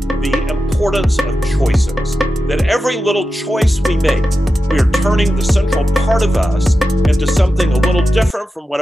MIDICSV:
0, 0, Header, 1, 4, 480
1, 0, Start_track
1, 0, Key_signature, 3, "minor"
1, 0, Tempo, 468750
1, 1784, Time_signature, 4, 2, 24, 8
1, 8503, End_track
2, 0, Start_track
2, 0, Title_t, "Ambient pad"
2, 0, Program_c, 0, 92
2, 0, Note_on_c, 0, 50, 77
2, 0, Note_on_c, 0, 61, 71
2, 0, Note_on_c, 0, 64, 68
2, 0, Note_on_c, 0, 66, 75
2, 0, Note_on_c, 0, 68, 88
2, 3660, Note_off_c, 0, 61, 0
2, 3665, Note_off_c, 0, 64, 0
2, 3666, Note_off_c, 0, 66, 0
2, 3666, Note_off_c, 0, 68, 0
2, 3667, Note_off_c, 0, 50, 0
2, 3701, Note_on_c, 0, 64, 71
2, 3703, Note_on_c, 0, 69, 89
2, 3704, Note_on_c, 0, 54, 78
2, 3704, Note_on_c, 0, 61, 73
2, 7504, Note_off_c, 0, 64, 0
2, 7505, Note_off_c, 0, 54, 0
2, 7505, Note_off_c, 0, 61, 0
2, 7505, Note_off_c, 0, 69, 0
2, 7539, Note_on_c, 0, 62, 70
2, 7541, Note_on_c, 0, 56, 81
2, 7542, Note_on_c, 0, 66, 75
2, 7542, Note_on_c, 0, 71, 90
2, 8503, Note_off_c, 0, 56, 0
2, 8503, Note_off_c, 0, 62, 0
2, 8503, Note_off_c, 0, 66, 0
2, 8503, Note_off_c, 0, 71, 0
2, 8503, End_track
3, 0, Start_track
3, 0, Title_t, "Sub bass"
3, 0, Program_c, 1, 38
3, 0, Note_on_c, 1, 26, 105
3, 1063, Note_on_c, 1, 28, 96
3, 1078, Note_off_c, 1, 26, 0
3, 1544, Note_on_c, 1, 33, 101
3, 1559, Note_off_c, 1, 28, 0
3, 1770, Note_off_c, 1, 33, 0
3, 1783, Note_on_c, 1, 26, 99
3, 2733, Note_off_c, 1, 26, 0
3, 3702, Note_on_c, 1, 30, 104
3, 4903, Note_on_c, 1, 32, 90
3, 4918, Note_off_c, 1, 30, 0
3, 5382, Note_on_c, 1, 28, 102
3, 5398, Note_off_c, 1, 32, 0
3, 5609, Note_off_c, 1, 28, 0
3, 5623, Note_on_c, 1, 30, 104
3, 6572, Note_off_c, 1, 30, 0
3, 6583, Note_on_c, 1, 33, 88
3, 6810, Note_off_c, 1, 33, 0
3, 6824, Note_on_c, 1, 30, 111
3, 7533, Note_off_c, 1, 30, 0
3, 7544, Note_on_c, 1, 32, 103
3, 8503, Note_off_c, 1, 32, 0
3, 8503, End_track
4, 0, Start_track
4, 0, Title_t, "Drums"
4, 20, Note_on_c, 9, 42, 31
4, 102, Note_on_c, 9, 37, 54
4, 122, Note_off_c, 9, 42, 0
4, 204, Note_off_c, 9, 37, 0
4, 257, Note_on_c, 9, 42, 52
4, 341, Note_on_c, 9, 37, 100
4, 359, Note_off_c, 9, 42, 0
4, 444, Note_off_c, 9, 37, 0
4, 499, Note_on_c, 9, 42, 32
4, 602, Note_off_c, 9, 42, 0
4, 738, Note_on_c, 9, 36, 55
4, 739, Note_on_c, 9, 42, 53
4, 840, Note_off_c, 9, 36, 0
4, 841, Note_off_c, 9, 42, 0
4, 976, Note_on_c, 9, 42, 42
4, 1063, Note_on_c, 9, 36, 93
4, 1079, Note_off_c, 9, 42, 0
4, 1165, Note_off_c, 9, 36, 0
4, 1218, Note_on_c, 9, 37, 97
4, 1218, Note_on_c, 9, 42, 53
4, 1320, Note_off_c, 9, 37, 0
4, 1320, Note_off_c, 9, 42, 0
4, 1459, Note_on_c, 9, 37, 35
4, 1459, Note_on_c, 9, 42, 41
4, 1561, Note_off_c, 9, 37, 0
4, 1561, Note_off_c, 9, 42, 0
4, 1698, Note_on_c, 9, 42, 52
4, 1782, Note_on_c, 9, 36, 112
4, 1801, Note_off_c, 9, 42, 0
4, 1884, Note_off_c, 9, 36, 0
4, 1937, Note_on_c, 9, 42, 32
4, 2021, Note_on_c, 9, 37, 54
4, 2039, Note_off_c, 9, 42, 0
4, 2123, Note_off_c, 9, 37, 0
4, 2176, Note_on_c, 9, 42, 57
4, 2259, Note_on_c, 9, 37, 96
4, 2278, Note_off_c, 9, 42, 0
4, 2361, Note_off_c, 9, 37, 0
4, 2416, Note_on_c, 9, 42, 32
4, 2518, Note_off_c, 9, 42, 0
4, 2653, Note_on_c, 9, 42, 55
4, 2658, Note_on_c, 9, 36, 60
4, 2756, Note_off_c, 9, 42, 0
4, 2760, Note_off_c, 9, 36, 0
4, 3702, Note_on_c, 9, 42, 58
4, 3703, Note_on_c, 9, 36, 116
4, 3804, Note_off_c, 9, 42, 0
4, 3805, Note_off_c, 9, 36, 0
4, 3944, Note_on_c, 9, 37, 73
4, 3944, Note_on_c, 9, 69, 73
4, 4046, Note_off_c, 9, 37, 0
4, 4046, Note_off_c, 9, 69, 0
4, 4100, Note_on_c, 9, 42, 34
4, 4183, Note_off_c, 9, 42, 0
4, 4183, Note_on_c, 9, 37, 102
4, 4183, Note_on_c, 9, 42, 55
4, 4286, Note_off_c, 9, 37, 0
4, 4286, Note_off_c, 9, 42, 0
4, 4341, Note_on_c, 9, 37, 40
4, 4422, Note_on_c, 9, 69, 77
4, 4444, Note_off_c, 9, 37, 0
4, 4524, Note_off_c, 9, 69, 0
4, 4579, Note_on_c, 9, 36, 64
4, 4580, Note_on_c, 9, 42, 33
4, 4664, Note_off_c, 9, 42, 0
4, 4664, Note_on_c, 9, 42, 60
4, 4681, Note_off_c, 9, 36, 0
4, 4767, Note_off_c, 9, 42, 0
4, 4819, Note_on_c, 9, 37, 54
4, 4903, Note_on_c, 9, 36, 104
4, 4903, Note_on_c, 9, 69, 70
4, 4921, Note_off_c, 9, 37, 0
4, 5006, Note_off_c, 9, 36, 0
4, 5006, Note_off_c, 9, 69, 0
4, 5059, Note_on_c, 9, 37, 106
4, 5059, Note_on_c, 9, 42, 62
4, 5144, Note_off_c, 9, 42, 0
4, 5144, Note_on_c, 9, 42, 58
4, 5161, Note_off_c, 9, 37, 0
4, 5246, Note_off_c, 9, 42, 0
4, 5383, Note_on_c, 9, 69, 72
4, 5486, Note_off_c, 9, 69, 0
4, 5538, Note_on_c, 9, 42, 57
4, 5624, Note_off_c, 9, 42, 0
4, 5624, Note_on_c, 9, 36, 122
4, 5624, Note_on_c, 9, 42, 57
4, 5726, Note_off_c, 9, 36, 0
4, 5727, Note_off_c, 9, 42, 0
4, 5862, Note_on_c, 9, 37, 65
4, 5862, Note_on_c, 9, 69, 73
4, 5965, Note_off_c, 9, 37, 0
4, 5965, Note_off_c, 9, 69, 0
4, 6018, Note_on_c, 9, 42, 33
4, 6103, Note_off_c, 9, 42, 0
4, 6103, Note_on_c, 9, 37, 107
4, 6103, Note_on_c, 9, 42, 55
4, 6205, Note_off_c, 9, 37, 0
4, 6205, Note_off_c, 9, 42, 0
4, 6259, Note_on_c, 9, 37, 38
4, 6342, Note_on_c, 9, 69, 71
4, 6361, Note_off_c, 9, 37, 0
4, 6445, Note_off_c, 9, 69, 0
4, 6498, Note_on_c, 9, 42, 32
4, 6499, Note_on_c, 9, 36, 64
4, 6583, Note_off_c, 9, 42, 0
4, 6583, Note_on_c, 9, 42, 60
4, 6601, Note_off_c, 9, 36, 0
4, 6686, Note_off_c, 9, 42, 0
4, 6821, Note_on_c, 9, 69, 70
4, 6823, Note_on_c, 9, 36, 105
4, 6923, Note_off_c, 9, 69, 0
4, 6925, Note_off_c, 9, 36, 0
4, 6977, Note_on_c, 9, 37, 108
4, 6977, Note_on_c, 9, 42, 62
4, 7063, Note_off_c, 9, 42, 0
4, 7063, Note_on_c, 9, 42, 60
4, 7080, Note_off_c, 9, 37, 0
4, 7165, Note_off_c, 9, 42, 0
4, 7218, Note_on_c, 9, 36, 110
4, 7303, Note_on_c, 9, 69, 65
4, 7321, Note_off_c, 9, 36, 0
4, 7405, Note_off_c, 9, 69, 0
4, 7456, Note_on_c, 9, 37, 58
4, 7456, Note_on_c, 9, 42, 59
4, 7542, Note_on_c, 9, 36, 124
4, 7543, Note_off_c, 9, 42, 0
4, 7543, Note_on_c, 9, 42, 55
4, 7559, Note_off_c, 9, 37, 0
4, 7645, Note_off_c, 9, 36, 0
4, 7646, Note_off_c, 9, 42, 0
4, 7782, Note_on_c, 9, 37, 63
4, 7782, Note_on_c, 9, 69, 70
4, 7884, Note_off_c, 9, 37, 0
4, 7884, Note_off_c, 9, 69, 0
4, 7938, Note_on_c, 9, 42, 33
4, 8022, Note_off_c, 9, 42, 0
4, 8022, Note_on_c, 9, 37, 110
4, 8022, Note_on_c, 9, 42, 57
4, 8124, Note_off_c, 9, 37, 0
4, 8124, Note_off_c, 9, 42, 0
4, 8177, Note_on_c, 9, 37, 37
4, 8260, Note_on_c, 9, 69, 73
4, 8280, Note_off_c, 9, 37, 0
4, 8362, Note_off_c, 9, 69, 0
4, 8416, Note_on_c, 9, 42, 33
4, 8418, Note_on_c, 9, 36, 68
4, 8503, Note_off_c, 9, 36, 0
4, 8503, Note_off_c, 9, 42, 0
4, 8503, End_track
0, 0, End_of_file